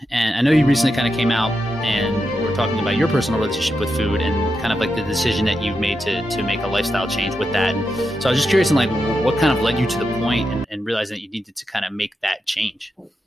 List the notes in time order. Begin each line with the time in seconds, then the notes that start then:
0.48 A#1 A#2 A#3 F4 D5
0.72 A#3 F4 D5
0.95 A#1 A#2 A#3 F4 G4 D5
1.18 A#3 F4 D5
1.32 F4
1.42 A#1 A#2 A#3 F4 G4 D5
1.65 A#3 F4 D5
1.78 A4
1.89 G1 G2 A#3 G4 A#4 D5
2.12 A#3 G4 D5
2.23 C5
2.34 G1 G2 A#3 G4 A#4 D5
2.57 A#3 G4 A4 D5
2.80 G1 G2 A#3 G4 D5
3.03 A#3 G4 D5
3.26 D#2 C4 G4 A#4 C5
3.71 C4 G4 C5
4.08 A#4
4.19 A4
4.55 G4
4.65 F1 F2 C4 F4 A#4 C5
5.14 C4 F4 A4 C5
5.61 F4
5.75 G4
5.85 F4
5.98 D#4
6.09 A#1 A#2 A#3 D4 F4 F5
6.34 C4
6.57 A#3 F4 G4 D5
6.94 F4
7.04 A1 A2 C4 G4 D5
7.40 A4
7.51 G1 G2 A#3 G4 A#4 D5
7.86 C5
7.97 A#4 D5
8.20 A4
8.44 A3 G4 A#4
8.68 G3
8.90 D2 D3 F3 A4 D5
9.26 A#4
9.36 C2 C3 F3 A4
9.71 G4
9.83 A#1 A#2 G3 F4 G4 D5
10.08 A3
10.32 C2 C3 G3 E4 G4 C5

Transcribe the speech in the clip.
And I know you recently kind of came out and we're talking about your personal relationship with food and kind of like the decision that you've made to to make a lifestyle change with that. And so I was just curious, and like, what kind of led you to the point and, and realizing that you needed to kind of make that change?